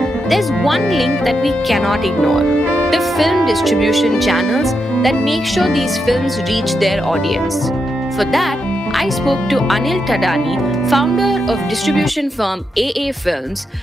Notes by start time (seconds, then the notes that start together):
Already playing: F2 C4 A4 C5
0.14 A#3
0.24 A2 A3 C5
0.49 F3
0.71 F3 C4 A4 C5 D5
1.19 C4 A4 C5
1.69 F2 A3
2.17 D4 A4 B4 C5
2.42 A4
2.66 D4 F4 A4 C5 D5
2.89 C5
3.14 G2 E4 G4
3.62 D4 G4 A4 B4
3.88 B4
4.12 B3 D4 G4 B4 D5
4.61 A2 C4 C5
4.88 B3
5.10 A3 E4 A4 E5
5.49 G3
5.60 F2 F3 A3 D4 A4 D5
5.87 A3
6.10 G2 F3 C5
6.62 E3 G3 C4 C5
7.12 G2 G3 D4 B4
7.36 E4
7.51 D4
7.61 C2 G3 C4 E4 C5
8.11 G4
8.60 G3 E4
8.86 A3
8.99 G3
9.09 C2 F3 A3 F4 C5
9.35 G3
9.58 C2 A3 E4 F4 C5
10.08 C4
10.32 D4
10.46 C4
10.56 B1 G3 B3 D4 F4 D5
11.07 G4
11.56 F3
11.81 G3
11.94 F3
12.05 C2 E3 G3 E4 C5